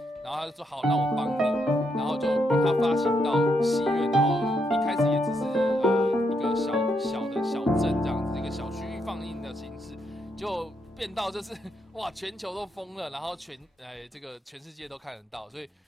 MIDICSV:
0, 0, Header, 1, 2, 480
1, 0, Start_track
1, 0, Key_signature, -1, "minor"
1, 0, Tempo, 566038
1, 708, Time_signature, 6, 3, 24, 8
1, 1657, Tempo, 554529
1, 5017, Tempo, 608519
1, 11687, End_track
2, 0, Start_track
2, 0, Title_t, "Grand piano"
2, 0, Program_c, 0, 0
2, 0, Note_on_c, 0, 74, 70
2, 427, Note_off_c, 0, 74, 0
2, 706, Note_on_c, 0, 78, 67
2, 709, Note_on_c, 0, 50, 50
2, 823, Note_off_c, 0, 50, 0
2, 825, Note_on_c, 0, 62, 36
2, 946, Note_on_c, 0, 57, 36
2, 950, Note_off_c, 0, 62, 0
2, 1065, Note_on_c, 0, 60, 36
2, 1069, Note_off_c, 0, 57, 0
2, 1180, Note_off_c, 0, 78, 0
2, 1183, Note_on_c, 0, 75, 73
2, 1186, Note_on_c, 0, 57, 38
2, 1188, Note_off_c, 0, 60, 0
2, 1301, Note_on_c, 0, 60, 34
2, 1308, Note_off_c, 0, 57, 0
2, 1414, Note_on_c, 0, 74, 61
2, 1417, Note_on_c, 0, 50, 44
2, 1419, Note_off_c, 0, 75, 0
2, 1425, Note_off_c, 0, 60, 0
2, 1533, Note_off_c, 0, 50, 0
2, 1536, Note_on_c, 0, 62, 34
2, 1651, Note_on_c, 0, 57, 33
2, 1662, Note_off_c, 0, 62, 0
2, 1772, Note_on_c, 0, 60, 31
2, 1781, Note_off_c, 0, 57, 0
2, 1893, Note_on_c, 0, 72, 66
2, 1895, Note_on_c, 0, 57, 33
2, 1898, Note_off_c, 0, 74, 0
2, 1902, Note_off_c, 0, 60, 0
2, 2009, Note_on_c, 0, 60, 34
2, 2024, Note_off_c, 0, 57, 0
2, 2129, Note_on_c, 0, 70, 70
2, 2132, Note_on_c, 0, 50, 50
2, 2134, Note_off_c, 0, 60, 0
2, 2137, Note_off_c, 0, 72, 0
2, 2250, Note_on_c, 0, 67, 37
2, 2252, Note_off_c, 0, 50, 0
2, 2374, Note_on_c, 0, 58, 38
2, 2380, Note_off_c, 0, 67, 0
2, 2486, Note_on_c, 0, 62, 39
2, 2501, Note_off_c, 0, 58, 0
2, 2606, Note_on_c, 0, 69, 64
2, 2607, Note_on_c, 0, 58, 39
2, 2610, Note_off_c, 0, 70, 0
2, 2616, Note_off_c, 0, 62, 0
2, 2730, Note_on_c, 0, 62, 40
2, 2734, Note_off_c, 0, 58, 0
2, 2821, Note_off_c, 0, 69, 0
2, 2848, Note_on_c, 0, 70, 70
2, 2852, Note_on_c, 0, 50, 41
2, 2855, Note_off_c, 0, 62, 0
2, 2963, Note_on_c, 0, 67, 36
2, 2964, Note_off_c, 0, 50, 0
2, 3080, Note_on_c, 0, 58, 33
2, 3089, Note_off_c, 0, 67, 0
2, 3193, Note_on_c, 0, 62, 34
2, 3206, Note_off_c, 0, 58, 0
2, 3309, Note_on_c, 0, 67, 64
2, 3313, Note_on_c, 0, 58, 38
2, 3320, Note_off_c, 0, 70, 0
2, 3322, Note_off_c, 0, 62, 0
2, 3429, Note_on_c, 0, 62, 37
2, 3442, Note_off_c, 0, 58, 0
2, 3544, Note_on_c, 0, 79, 91
2, 3550, Note_on_c, 0, 50, 52
2, 3552, Note_off_c, 0, 67, 0
2, 3553, Note_off_c, 0, 62, 0
2, 3669, Note_off_c, 0, 50, 0
2, 3671, Note_on_c, 0, 65, 38
2, 3790, Note_on_c, 0, 57, 42
2, 3799, Note_off_c, 0, 65, 0
2, 3916, Note_on_c, 0, 62, 38
2, 3919, Note_off_c, 0, 57, 0
2, 3994, Note_off_c, 0, 79, 0
2, 4038, Note_on_c, 0, 77, 61
2, 4040, Note_on_c, 0, 57, 37
2, 4042, Note_off_c, 0, 62, 0
2, 4164, Note_off_c, 0, 57, 0
2, 4165, Note_on_c, 0, 62, 37
2, 4278, Note_off_c, 0, 77, 0
2, 4279, Note_on_c, 0, 74, 70
2, 4281, Note_on_c, 0, 50, 54
2, 4282, Note_off_c, 0, 62, 0
2, 4398, Note_off_c, 0, 50, 0
2, 4401, Note_on_c, 0, 62, 35
2, 4528, Note_off_c, 0, 62, 0
2, 4528, Note_on_c, 0, 57, 34
2, 4647, Note_on_c, 0, 60, 33
2, 4654, Note_off_c, 0, 57, 0
2, 4734, Note_off_c, 0, 74, 0
2, 4768, Note_on_c, 0, 72, 62
2, 4772, Note_on_c, 0, 57, 35
2, 4775, Note_off_c, 0, 60, 0
2, 4895, Note_on_c, 0, 60, 28
2, 4900, Note_off_c, 0, 57, 0
2, 4992, Note_off_c, 0, 72, 0
2, 5016, Note_on_c, 0, 70, 67
2, 5019, Note_off_c, 0, 60, 0
2, 5021, Note_on_c, 0, 55, 45
2, 5131, Note_off_c, 0, 55, 0
2, 5139, Note_on_c, 0, 67, 34
2, 5250, Note_on_c, 0, 58, 36
2, 5258, Note_off_c, 0, 67, 0
2, 5297, Note_off_c, 0, 70, 0
2, 5373, Note_off_c, 0, 58, 0
2, 5373, Note_on_c, 0, 62, 34
2, 5488, Note_on_c, 0, 69, 55
2, 5490, Note_on_c, 0, 58, 33
2, 5494, Note_off_c, 0, 62, 0
2, 5607, Note_on_c, 0, 62, 31
2, 5612, Note_off_c, 0, 58, 0
2, 5701, Note_off_c, 0, 69, 0
2, 5724, Note_on_c, 0, 73, 63
2, 5725, Note_off_c, 0, 62, 0
2, 5725, Note_on_c, 0, 57, 42
2, 5841, Note_off_c, 0, 57, 0
2, 5843, Note_on_c, 0, 67, 33
2, 5971, Note_off_c, 0, 67, 0
2, 5971, Note_on_c, 0, 57, 27
2, 6097, Note_off_c, 0, 57, 0
2, 6097, Note_on_c, 0, 61, 26
2, 6213, Note_off_c, 0, 73, 0
2, 6217, Note_on_c, 0, 67, 45
2, 6220, Note_on_c, 0, 57, 29
2, 6224, Note_off_c, 0, 61, 0
2, 6343, Note_on_c, 0, 61, 25
2, 6347, Note_off_c, 0, 57, 0
2, 6437, Note_off_c, 0, 67, 0
2, 6455, Note_on_c, 0, 45, 35
2, 6456, Note_on_c, 0, 38, 39
2, 6459, Note_on_c, 0, 53, 32
2, 6459, Note_on_c, 0, 57, 34
2, 6462, Note_off_c, 0, 61, 0
2, 6462, Note_on_c, 0, 62, 35
2, 6462, Note_on_c, 0, 65, 39
2, 6628, Control_c, 0, 64, 127
2, 10066, Note_off_c, 0, 45, 0
2, 10067, Note_off_c, 0, 38, 0
2, 10070, Note_off_c, 0, 53, 0
2, 10071, Note_off_c, 0, 57, 0
2, 10073, Note_off_c, 0, 62, 0
2, 10074, Note_off_c, 0, 65, 0
2, 11086, Control_c, 0, 64, 0
2, 11687, End_track
0, 0, End_of_file